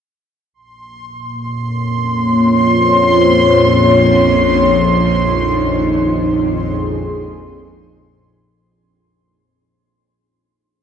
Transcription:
0.53 A#1 F2 A#3 C6
1.20 C#5
1.58 F4
2.37 C5
4.82 D#4
6.38 G#4

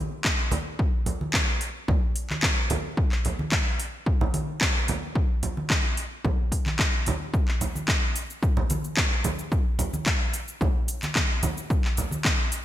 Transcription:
0.25 kick, clap
0.51 open hi-hat, high conga, low conga
0.79 kick
1.06 open hi-hat, low conga
1.21 high conga
1.34 kick, clap
1.61 open hi-hat
1.88 kick, low conga
2.16 open hi-hat
2.30 clap, high conga
2.43 kick, clap
2.70 open hi-hat, high conga, low conga
2.97 kick
3.12 clap
3.25 open hi-hat, low conga
3.39 high conga
3.52 kick, clap
3.79 open hi-hat
4.06 kick
4.21 low conga
4.34 open hi-hat, high conga
4.61 kick, clap
4.88 open hi-hat, high conga, low conga
5.15 kick
5.43 open hi-hat, low conga
5.57 high conga
5.70 kick, clap
5.97 open hi-hat
6.25 kick, low conga
6.52 kick, open hi-hat
6.66 clap, high conga
6.79 kick, clap
7.06 open hi-hat, high conga, low conga
7.34 kick, shaker
7.48 clap
7.61 open hi-hat, low conga, shaker
7.75 high conga, shaker
7.88 kick, clap, shaker
8.16 open hi-hat, shaker
8.30 shaker
8.43 kick, shaker
8.57 low conga
8.70 open hi-hat, high conga, shaker
8.84 shaker
8.97 kick, clap, shaker
9.24 open hi-hat, high conga, low conga, shaker
9.39 shaker
9.52 kick, shaker
9.79 open hi-hat, low conga, shaker
9.93 high conga, shaker
10.06 kick, clap, shaker
10.34 open hi-hat, shaker
10.48 shaker
10.61 kick, low conga, shaker
10.88 open hi-hat, shaker
11.02 clap, high conga, shaker
11.15 kick, clap, shaker
11.43 open hi-hat, high conga, low conga, shaker
11.58 shaker
11.70 kick, shaker
11.85 clap
11.97 open hi-hat, low conga, shaker
12.11 high conga, shaker
12.25 kick, clap, shaker
12.52 open hi-hat, shaker

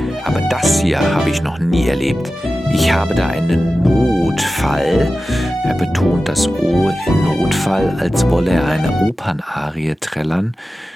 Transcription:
0.11 D#5
0.20 G5
0.27 F#1 F#2 D#3 A3 B3 D#4 F#4 A4 F#5
0.63 E2 D3 E3 G3 D4 E4 G4 D5 E5 G5
0.99 E2 D3 E3 G3 D4 E4 G4 D5 E5 G5
1.16 E2 D3 E3 G3 D4 E4 G4 D5 E5 G5
1.72 B1 B2 E3 F#3 B3 F#4 B4
2.08 F#1 F#2 E3 F#3 B3 F#4
2.27 D5
2.43 B1 B2 E3 F#3 B3 F#4 E5
2.61 D2 E5
2.66 C#2 D2
2.74 D#2 E3
2.78 E2 G3 B3 G4
3.13 B1 B2 E3 G3 B3 G4
3.49 E2 E3 G3 B3 G4
3.68 A1 A#1
3.76 A#1
3.80 B1
3.85 C2 C3 D3 G3 C4 E4 G5
4.21 G1 G2 D3 G3 C4 E4
4.41 A5
4.57 C2 C3 D3 G3 C4 E4 G5
4.93 B1 B2 E3 G3 B3 G4 E5
5.12 D#5
5.28 B1 B2 D#3 F#3 B3 F#4
5.47 F#5
5.64 F#1 F#2 D#3 F#3 B3 F#4
5.83 F1 E2
5.92 F2 F#2
6.00 G1 G2 D3 G3 B3 D4 G4 B4
6.36 D2 D3 G3 B3 D4 G4
6.55 D5
6.72 G1 G2 D3 G3 B3 D4 G4 G5
6.99 A5
7.07 G1 G2 E3 G3 B3 E4 F#4 B5
7.26 G5
7.42 G1 G2 E3 G3 B3 E4 F#4
7.78 G1 G2 E3 G3 B3 E4 F#4
7.98 G#1 A1
8.06 A1
8.10 A#1 B1 B2 E3 G3 B3
8.14 B1 B3 E4 G4 B4
8.50 B1 B2 D#3 A3 B3 D#4 F#4 A4
8.68 D#5
8.78 G5
8.85 F#1 F#2 D#3 A3 B3 D#4 F#4 A4 F#5

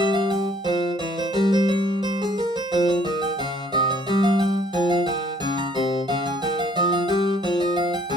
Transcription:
Already playing: G3 E5
0.13 F5
0.30 G5
0.65 F3 C5
0.99 E3 C#5
1.18 C5
1.33 G3 A#4
1.53 C5
1.69 C#5
2.03 C5
2.22 G#4
2.38 A#4
2.56 C5
2.72 F3 C5
2.89 C#5
3.05 D#3 D#5
3.22 G5
3.39 C#3 F5
3.72 C3 D#5
3.90 C#5
4.07 G3 D#5
4.23 F5
4.39 G5
4.73 F3 G#5
4.90 F5
5.06 D#3 G5
5.40 C#3 G#5
5.57 A#5
5.75 C3 C6
6.08 C#3 F5
6.26 G#5
6.42 D#3 G5
6.59 F5
6.76 F3 D#5
6.92 F5
7.08 G3 G5
7.43 F3 C#5
7.60 D#5
7.76 F5
7.94 G5
8.10 C#3 G#5

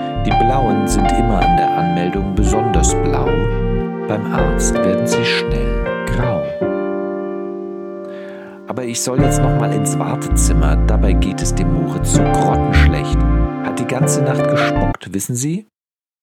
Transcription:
Already playing: D3 A3 C4 F4 D5 F5
0.16 C#1
0.31 D1 D4 G5
0.68 A3 C4 F4
0.90 F1
0.98 G5
1.05 F5
1.42 G5
2.16 A1
2.38 A1
2.46 F#4
2.53 G4
2.75 A#1
2.90 C#1 A4
3.27 D1 F3 A#3 G4 A#4
4.38 F1 A#3 F4 A4 C5
4.75 D5
5.12 A#4
5.50 F1
5.86 C5
6.08 D1
6.23 D5
6.61 G3 D4 F4
9.18 D1 D3 C4 D4 F4 A4 C5
9.23 F5
10.31 A1
11.42 D1
12.01 C#1
12.14 D1 D3 D4 A4 C5
12.19 F5
12.26 G5
12.53 D2
12.75 D2
12.90 A1
13.12 A1
14.01 D3 D4 A4 C5 D5
14.39 D5
14.60 F5
14.76 C#1 A5

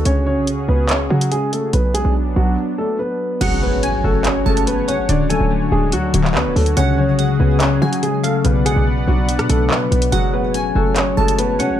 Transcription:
Already playing: F#4
0.05 C#2 C#3 C#4 G#4 C#5, closed hi-hat
0.26 C#4 C#5
0.37 B1
0.47 closed hi-hat
0.53 C#2
0.68 C#2 B3 B4
0.89 C#4 C#5, clap, closed hi-hat
1.10 C#3 F#3 F#4
1.21 closed hi-hat
1.31 G#3 G#4, closed hi-hat
1.52 A3 A4, closed hi-hat
1.73 B1 F#3 B3 D4 B4, closed hi-hat
1.94 G#3 G#4, closed hi-hat
2.05 B1
2.36 B1 F#3 F#4
2.78 A3 A4
2.99 B3 B4
3.41 F#1 F#3 G#3 C#4 F#4 C#5 F#5, closed hi-hat, crash, impact
3.62 A3 B3 B4
3.83 C#4 G#5, closed hi-hat
4.04 F#1 A3 F#4 A4
4.24 C#4 C#5, clap, closed hi-hat
4.46 F#1 G#3 A3 A4 A5
4.57 closed hi-hat
4.67 A3 B3 B4, closed hi-hat
4.88 C#3 C#4 C#5 F#5, closed hi-hat
4.98 F#1
5.09 D1 D3 D4 F#4 D5, closed hi-hat
5.30 F#3 A3 A4 G#5, closed hi-hat
5.40 D1
5.51 A3
5.72 D1 G#3 D4 G#4
5.92 D2 F#3 F#4, closed hi-hat
6.14 D1 D3 F#3 F#4, closed hi-hat
6.24 clap
6.35 D2 F#3 B3 B4, clap
6.45 D1
6.56 D2 A3 A4, open hi-hat
6.66 closed hi-hat
6.77 C#2 C#3 C#4 G#4 C#5 F#5, closed hi-hat
6.98 F#3 C#4 C#5
7.08 B1
7.19 G#3 F#5, closed hi-hat
7.24 C#2
7.40 C#2 B3 C#4 B4
7.60 C#4 F#4 C#5, clap, closed hi-hat
7.82 C#3 F#3 F#4 G#5
7.93 closed hi-hat
8.02 F#3 G#3 G#4, closed hi-hat
8.23 G#3 A3 A4 F5, closed hi-hat
8.45 B1 B2 B3 B4 D5 F#5, closed hi-hat
8.65 F#3 G#3 G#4 F#5, closed hi-hat
8.76 B1
8.87 B3
9.08 B1 F#3 D4 F#4
9.29 F#4, closed hi-hat
9.39 B2, cross-stick, closed hi-hat
9.49 B1 B2 A3 A4, closed hi-hat
9.70 F#3 B3 B4, clap
9.92 B1 B3, closed hi-hat
10.02 closed hi-hat
10.12 F#1 F#3 G#3 F#4 C#5 F#5, closed hi-hat
10.33 A3 B3 B4
10.54 C#4 G#5, closed hi-hat
10.75 F#1 A3 F#4 A4
10.96 C#4 C#5, clap, closed hi-hat
11.17 F#1 G#3 A3 A4 A5
11.28 closed hi-hat
11.38 A3 B3 B4, closed hi-hat
11.59 C#3 C#4 C#5 F#5, closed hi-hat
11.70 F#1

